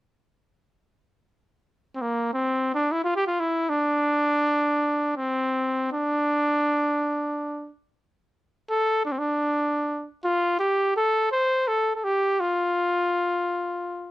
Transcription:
1.95 C4
2.01 A#3
2.34 C4
2.75 D4
2.92 E4
3.04 F4
3.16 G4
3.27 F4
3.40 E4
3.69 D4
5.17 C4
5.93 D4
8.70 A4
9.05 D4
9.12 C4
9.19 D4
10.24 F4
10.59 G4
10.97 A4
11.32 C5
11.68 A4
11.96 A4
12.04 G4
12.40 F4

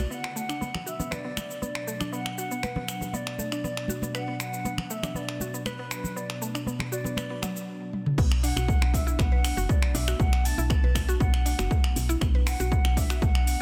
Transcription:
Already playing: D5
0.11 B2 F#3 B3 D4 F#5, shaker
0.24 finger snap
0.36 A3 F#5, shaker
0.49 D4, finger snap, shaker
0.61 B3, high conga, shaker
0.75 finger snap, low conga
0.86 F#4 E5, shaker
0.99 B3, low conga, shaker
1.11 B4 D5, finger snap, low conga, shaker
1.24 B3
1.37 finger snap, high conga, shaker
1.51 shaker
1.61 B3 D5, high conga, shaker
1.75 finger snap
1.87 A3, shaker
2.00 D4, finger snap, low conga, shaker
2.12 B3 F#5, shaker
2.26 finger snap
2.37 F#4 F#5, shaker
2.51 B3, shaker
2.63 B4, finger snap, high conga, shaker
2.76 B3, low conga
2.88 finger snap, shaker
3.01 low conga, shaker
3.13 B3 D5, high conga, shaker
3.27 finger snap
3.38 A3, high conga, shaker
3.52 D4, finger snap, shaker
3.63 B3 D5, low conga, shaker
3.77 finger snap
3.88 F#4, high conga, shaker
4.02 B3, high conga, shaker
4.14 B4 F#5, finger snap, shaker
4.28 B3
4.39 F#5, finger snap, shaker
4.54 shaker
4.65 B3, high conga, shaker
4.78 finger snap, low conga
4.90 A3 E5, shaker
5.03 D4, finger snap, low conga, shaker
5.14 B3 D5, low conga, shaker
5.29 finger snap
5.40 F#4, high conga, shaker
5.54 B3, shaker
5.65 B4, finger snap, high conga, shaker
5.79 B3
5.91 finger snap, shaker
6.04 low conga, shaker
6.16 B3 D5, shaker
6.30 finger snap
6.42 A3, shaker
6.55 D4, finger snap, shaker
6.66 B3, high conga, shaker
6.79 finger snap, low conga
6.92 F#4 D5, shaker
7.04 B3, low conga, shaker
7.16 B4, finger snap, high conga, shaker
7.30 B3
7.42 F#3, finger snap, high conga, shaker
7.56 shaker
7.93 high tom
8.06 mid tom
8.18 B1 A3 B3 D4, kick, crash, shaker
8.32 finger snap
8.43 D4 F#5, open hi-hat, shaker
8.56 B1 F#4, finger snap, shaker
8.68 A3, kick, shaker
8.81 B1, finger snap
8.94 E5, kick, open hi-hat, shaker
9.07 E4, shaker
9.19 B1 B3 F#5, finger snap, kick, shaker
9.32 B4
9.45 finger snap, open hi-hat, shaker
9.57 F#1 F#4, shaker
9.69 B3 D5, kick, shaker
9.82 finger snap
9.94 B1 D4 E5, open hi-hat, shaker
10.08 F#4, finger snap, shaker
10.19 B1 A3 F#5, kick, shaker
10.33 finger snap
10.45 A5, open hi-hat, shaker
10.58 B1 E4, shaker
10.70 B3 A5, finger snap, kick, shaker
10.83 B1 B4
10.95 finger snap, kick, open hi-hat, shaker
11.09 F#4, shaker
11.20 B1 B3 F#5, kick, shaker
11.34 finger snap
11.46 D4, open hi-hat, shaker
11.59 F#1 F#4, finger snap, shaker
11.71 A3, kick, shaker
11.84 finger snap
11.96 B1, open hi-hat, shaker
12.09 E4, shaker
12.21 B1 B3, finger snap, kick, shaker
12.35 B4
12.47 F#5, finger snap, open hi-hat, shaker
12.60 B1 F#4, shaker
12.72 B3, kick, shaker
12.85 B1, finger snap
12.97 D4 E5, kick, open hi-hat, shaker
13.10 F#4, finger snap, shaker
13.22 B1 A3 F#5, kick, shaker
13.35 finger snap
13.47 open hi-hat, shaker

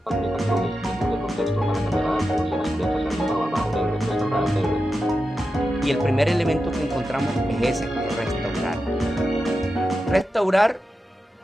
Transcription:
0.10 F#1 F#3 A#3 C#4 F4 F#4 A#4 F5, kick, closed hi-hat
0.39 G#1, snare, closed hi-hat
0.48 C#4 F#4 A#4 F5
0.56 A#1 A#5 C#6, closed hi-hat
0.84 B1 F#5 A#5, snare, closed hi-hat
1.00 A#1 A#2 F#3 D4 G#4 A#4 F#5, kick, closed hi-hat
1.30 snare, closed hi-hat
1.38 D4 G#4 A#4 D5
1.46 G#1, closed hi-hat
1.61 D4 G#4 A#4 G#5
1.75 kick, snare, closed hi-hat
1.92 D#2 D#3 A#3 C#4 D#4 A#4 C#5 F#5, kick, closed hi-hat
2.20 F#2, snare, closed hi-hat
2.28 D#4 A#4 C#5 F#5
2.37 F2, closed hi-hat
2.51 D#4 A#4 C#5 G#5
2.65 D#2, snare, closed hi-hat
2.82 C#2 D#4 A#4 C#5 F#5, kick, closed hi-hat
3.11 snare, closed hi-hat
3.19 D#4 A#4 C#5 G#5
3.28 B1 F5 G#5, closed hi-hat
3.56 A1 F#5 A#5, kick, snare, closed hi-hat
3.73 G#1 G#2 G#3 C4 D#4 G#4 C5 F#5, kick, closed hi-hat
4.01 A#1, snare, closed hi-hat
4.10 D#4 G#4 C5 F#5
4.18 C2, closed hi-hat
4.33 D#4 G#4 C5 F5
4.47 G#1, snare, closed hi-hat
4.63 F#1 D#4 G#4 C5 G#5, kick, closed hi-hat
4.92 A#1, snare, closed hi-hat
5.01 D#4 G#4 C5 F#5
5.09 C2 F#5 A#5, closed hi-hat
5.38 D2 G#5 C6, kick, snare, closed hi-hat
5.53 C#2 C#3 B3 C#4 G#4 B4 F#5, kick, closed hi-hat
5.83 B1, snare, closed hi-hat
5.91 C#4 G#4 B4 D#5
6.00 G#1 F5 G#5, closed hi-hat
6.28 D#5 F#5, snare, closed hi-hat
6.44 C#2 C#3 F3 C#4 G#4 B4 F5, kick, closed hi-hat
6.73 B4 D#5, snare, closed hi-hat
6.90 B1 C#5 F5, snare, closed hi-hat
7.05 snare
7.18 G1 A#3 C#4 F4 F5 G#5, snare, closed hi-hat
7.28 snare
7.35 F#1 G#3 A#3 C#4 F4 F#4 A#4 F5, kick, closed hi-hat
7.64 G#1 C#4 F4 F#4 G#4 A#4 F5, snare, closed hi-hat
7.81 B1, closed hi-hat
7.96 C#4 F#4 A#4 F5
8.10 snare, closed hi-hat
8.25 A#1 A#2 G#3 A#3 C#4 D4 F#4 G#4 A#4 D5, kick, closed hi-hat
8.55 A#3 F#4 G#4 E5, snare, closed hi-hat
8.64 A#4
8.72 C#2, closed hi-hat
8.86 A#3 F#4 G#4 D5
8.92 G#4
9.00 E2 A#3 C#4 F#4, kick, snare, closed hi-hat
9.16 D#2 D#3 C#4 F#4 A#4 D#5, kick, closed hi-hat
9.45 C#2 C#4 F#4 A#4 D#5, snare, closed hi-hat
9.62 F#2, closed hi-hat
9.75 C#4 F#4 A#4 F#5
9.90 F#3 C#4 F4, snare, closed hi-hat
10.06 D#2 C#4 F#4 A#4 F#5, kick, closed hi-hat

